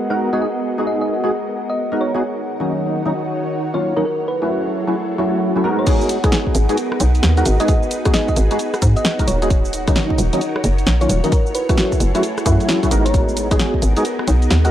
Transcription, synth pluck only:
0.10 0.19 F#5 medium
0.33 0.38 D#5 medium
0.42 0.51 D#5 medium
0.87 0.96 D#5 medium
1.01 1.07 D#5 medium
1.70 1.78 D#5 medium
2.01 2.29 C#5 medium
3.74 3.83 C#5 medium
3.97 4.02 A#4 medium
4.05 4.14 A#4 medium
4.28 4.42 B4 loud
5.79 5.87 C#5 medium
7.38 7.46 F#5 medium
7.60 7.65 D#5 medium
7.68 7.78 D#5 medium
8.14 8.23 D#5 medium
8.29 8.34 D#5 medium
8.97 9.05 D#5 medium
9.28 9.56 C#5 medium
11.01 11.10 C#5 loud
11.24 11.29 A#4 medium
11.32 11.42 A#4 medium
11.55 11.70 B4 loud
13.06 13.20 C#5 loud
14.65 14.70 F#5 medium

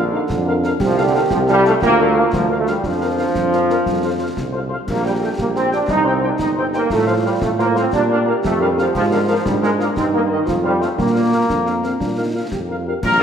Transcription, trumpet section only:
0.14 0.20 F5 medium
0.48 0.54 F5 medium
0.64 0.70 F5 medium
0.97 1.04 F5 medium
1.15 1.21 F5 medium
1.49 1.55 F5 medium
1.67 1.73 F5 medium
2.01 2.06 F5 medium
2.17 2.23 F5 medium
2.51 2.57 F5 soft
2.67 2.73 F5 medium
3.00 3.06 F5 medium
3.17 3.23 F5 medium
3.53 3.59 F5 soft
3.70 3.76 F5 soft
4.04 4.10 F5 soft
4.22 4.27 F5 soft
4.56 4.62 F5 soft
4.71 4.77 F5 soft
5.06 5.12 G5 soft
5.24 5.29 G5 soft
5.57 5.63 G5 soft
5.72 5.78 G5 medium
6.06 6.12 G5 soft
6.24 6.30 G5 soft
6.58 6.64 G5 soft
6.73 6.80 G5 medium
7.07 7.13 F5 medium
7.24 7.31 F5 medium
7.59 7.65 F5 soft
7.77 7.83 F5 medium
8.11 8.17 F5 medium
8.28 8.34 F5 medium
8.61 8.67 F5 medium
8.79 8.85 F5 medium
9.11 9.17 F5 medium
9.28 9.34 F5 medium
9.63 9.69 F5 medium
9.81 9.87 F5 medium
10.15 10.21 D#5 medium
10.32 10.38 D#5 medium
10.64 10.70 F5 soft
10.81 10.87 F5 medium
11.14 11.20 F5 soft
11.33 11.39 F5 medium
11.66 11.72 F5 soft
11.85 11.91 F5 soft
12.18 12.24 F5 soft
12.35 12.41 F5 soft
12.71 12.76 F5 soft
12.88 12.93 F5 soft
13.04 13.19 A#4 medium

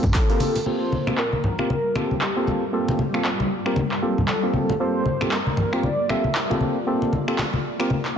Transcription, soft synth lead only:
0.15 0.68 A4 loud
0.67 1.18 C5 loud
1.18 1.66 A#4 medium
1.70 1.97 A#4 loud
1.96 2.48 G4 medium
4.28 4.77 A4 medium
4.80 5.34 C5 loud
5.32 5.85 A#4 medium
5.84 6.11 D5 loud
6.09 6.61 E5 loud

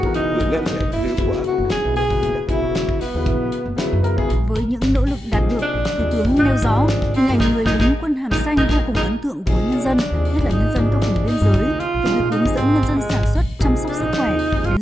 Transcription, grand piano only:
0.03 0.73 C#3 medium
0.03 0.73 E3 medium
0.03 0.73 F#3 medium
0.03 0.73 B3 medium
0.03 0.74 A#4 medium
1.17 1.63 C#3 medium
1.17 1.63 F#3 medium
1.17 1.63 B3 medium
1.17 1.63 E4 medium
1.17 1.64 F#4 medium
1.84 2.01 C#3 medium
1.84 2.01 F#3 medium
1.84 2.02 B3 medium
1.84 2.02 E4 medium
1.84 2.02 F#4 medium
2.09 2.36 C#3 medium
2.09 2.37 F#3 medium
2.09 2.37 B3 medium
2.09 2.37 E4 medium
2.09 2.37 B4 medium
2.47 2.57 C#3 medium
2.47 2.58 F#3 medium
2.47 2.58 B3 medium
2.47 2.58 E4 medium
2.47 2.58 F#4 medium
2.61 2.96 C#3 medium
2.61 2.96 F#3 medium
2.61 2.97 B3 medium
2.61 2.97 E4 medium
2.61 2.97 F#4 medium
3.14 3.57 C#3 medium
3.14 3.57 F#3 medium
3.14 3.58 B3 medium
3.14 3.58 E4 medium
3.14 3.58 B4 medium
3.76 3.95 C#3 medium
3.76 3.96 F#3 medium
3.76 3.96 B3 medium
3.76 3.96 E4 medium
3.76 3.96 B4 medium
4.02 4.13 C#3 medium
4.02 4.13 F#3 medium
4.02 4.13 B3 medium
4.02 4.13 E4 medium
4.02 4.13 A#4 medium
4.16 4.28 C#3 medium
4.16 4.29 F#3 medium
4.16 4.29 B3 medium
4.16 4.30 E4 medium
4.16 4.30 G#4 loud
5.31 5.77 C3 medium
5.31 5.77 F3 medium
5.31 5.77 A#3 medium
5.31 5.77 D#4 medium
5.31 5.78 G#4 medium
5.97 6.15 C3 medium
5.97 6.15 F3 medium
5.97 6.15 A#3 medium
5.97 6.16 D#4 medium
5.97 6.16 G#4 medium
6.25 6.51 C3 medium
6.25 6.51 F3 medium
6.25 6.51 A#3 medium
6.25 6.52 D#4 medium
6.25 6.52 G4 medium
6.61 6.71 C3 medium
6.61 6.72 F3 medium
6.61 6.72 A#3 medium
6.61 6.72 D#4 medium
6.61 6.73 G4 medium
6.76 7.11 C3 medium
6.76 7.11 D#3 medium
6.76 7.11 F3 medium
6.76 7.11 A#3 medium
6.76 7.11 G#4 medium
7.27 7.40 C3 medium
7.27 7.40 F3 medium
7.27 7.37 A#3 medium
7.27 7.37 D#4 medium
7.27 7.41 G#4 medium
7.39 7.48 G#3 medium
7.39 7.48 A#3 medium
7.39 7.48 D#4 medium
7.64 7.74 G#3 medium
7.64 7.74 A#3 medium
7.64 7.74 D#4 medium
7.78 7.87 G#3 medium
7.78 7.87 A#3 medium
7.78 7.87 D#4 medium
8.30 8.39 G#3 medium
8.30 8.38 A#3 medium
8.30 8.39 D#4 medium
8.56 8.64 G#3 medium
8.56 8.64 A#3 medium
8.56 8.64 D#4 medium
8.68 8.78 G#3 medium
8.68 8.78 A#3 medium
8.68 8.78 D#4 medium
8.94 9.04 G#3 medium
8.94 9.04 A#3 medium
8.94 9.03 D#4 medium
9.46 9.91 C3 medium
9.46 9.91 F3 medium
9.46 9.91 A#3 medium
9.46 9.92 D#4 medium
9.46 9.92 G#4 medium
10.12 10.29 C3 medium
10.12 10.29 F3 medium
10.12 10.30 A#3 medium
10.12 10.30 D#4 medium
10.12 10.30 G#4 medium
10.38 10.65 C3 medium
10.38 10.65 F3 medium
10.38 10.65 A#3 medium
10.38 10.66 D#4 medium
10.38 10.66 G#4 medium
10.76 10.86 C3 medium
10.76 10.86 F3 medium
10.76 10.86 A#3 medium
10.76 10.86 D#4 medium
10.76 10.87 G#4 medium
10.90 11.24 C3 medium
10.90 11.25 F3 medium
10.90 11.25 A#3 medium
10.90 11.25 D#4 medium
10.90 11.26 G#4 medium
11.41 11.85 C3 medium
11.41 11.85 F3 medium
11.41 11.85 A#3 medium
11.41 11.85 D#4 medium
11.41 11.86 G#4 medium
12.04 12.23 C3 medium
12.04 12.23 F3 medium
12.04 12.24 A#3 medium
12.04 12.24 D#4 medium
12.04 12.24 G#4 medium
12.32 12.41 C3 medium
12.32 12.41 F3 medium
12.32 12.41 A#3 medium
12.32 12.42 D#4 medium
12.32 12.42 G#4 medium
12.45 13.15 C3 medium
12.45 13.14 F3 medium
12.45 13.15 A#3 medium
12.45 13.15 D#4 medium
12.45 13.15 G#4 medium
13.59 14.05 C3 medium
13.59 14.05 F3 medium
13.59 14.05 A#3 medium
13.59 14.05 D#4 medium
13.59 14.06 G#4 loud
14.26 14.43 C3 medium
14.26 14.44 F3 medium
14.26 14.44 A#3 medium
14.26 14.44 D#4 medium
14.26 14.44 G#4 medium
14.52 14.77 C3 medium
14.52 14.77 F3 medium
14.52 14.77 A#3 medium
14.52 14.77 D#4 medium
14.52 14.77 G#4 medium

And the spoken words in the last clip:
vừa ngăn chặn hiệu quả không để dịch bệnh xâm nhập. Với những nỗ lực đạt được, Thủ tướng nêu rõ hình ảnh người lính quân hàm xanh vô cùng ấn tượng với nhân dân, nhất là nhân dân các vùng biên giới, từ việc hướng dẫn nhân dân sản xuất, chăm sóc sức khỏe đến